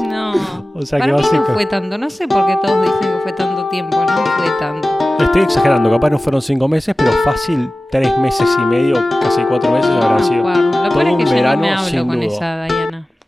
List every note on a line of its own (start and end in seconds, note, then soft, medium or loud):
0.00 0.88 D#4 medium
0.00 0.54 F4 medium
0.00 1.07 G4 medium
1.18 2.30 G4 medium
1.23 2.40 A4 medium
2.30 2.86 G4 medium
2.67 3.02 A4 medium
2.86 3.39 G4 medium
3.02 4.14 A4 medium
3.40 3.91 G4 medium
3.92 4.83 G4 medium
4.08 4.25 A#4 medium
4.17 5.22 C5 medium
4.25 4.38 A#4 loud
4.38 4.52 A#4 medium
4.46 5.48 A4 medium
4.83 5.56 G4 medium
5.00 6.44 D#4 medium
5.19 6.54 F4 medium
5.49 6.66 A4 soft
5.57 6.82 G4 medium
6.99 7.11 A4 medium
7.06 7.18 A#4 medium
7.12 8.29 A4 loud
8.04 9.11 G4 medium
8.40 8.94 F4 medium
8.95 9.82 F4 medium
9.11 9.24 G4 medium
9.21 10.01 G4 medium
9.21 10.38 A4 medium
9.64 10.90 D#4 medium
9.83 10.54 F4 medium
10.01 10.18 G4 medium
10.19 10.72 G4 medium
10.55 11.89 F4 medium
10.73 11.26 G4 medium
10.90 12.35 D#4 medium
11.21 12.38 A4 soft
11.27 12.52 G4 medium
12.69 12.90 A4 loud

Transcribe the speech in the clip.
No, O sea, que para mí no fue tanto. No sé por qué todos dicen que fue tanto tiempo. No fue tanto. Estoy exagerando, capaz no fueron cinco meses, pero fácil tres meses y medio, casi cuatro meses No habrán me sido. acuerdo. Lo Todo es un que ya verano me hablo sin con duda. esa Diana.